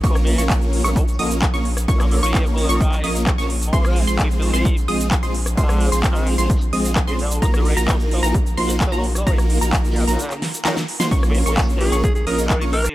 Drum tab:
HH |xxoxxxoxxxoxxxox|xxoxxxoxxxoxxxox|xxoxxxoxxxoxxxox|xxoxxxoxxxoxxxox|
SH |xx-xxx-xxx-xxx-x|xx-xxx-xxx-xxx-x|xx-xxx-xxx-xxx-x|xx-xxx-xxx-xxx-x|
CP |----x-------x---|----x----x--x---|----x-------x---|----x-------x---|
SD |-r-------------r|-r----------r---|-r-------------r|-r----------r---|
BD |o---o---o---o---|o---o---o---o---|o---o---o---o---|o---o---o---o---|

HH |xxoxxxoxxxoxxxox|xxoxxxoxxxoxxxox|xxoxxxoxxxoxxxox|
SH |xx-xxx-xxx-xxx-x|xx-xxx-xxx-xxx-x|xx-xxx-xxx-xxx-x|
CP |----x-------x---|----x----x--x---|----x-------x---|
SD |-r-------------r|-r--------o-oo-o|-r-------------r|
BD |o---o---o---o---|o---o-----------|o---o---o---o---|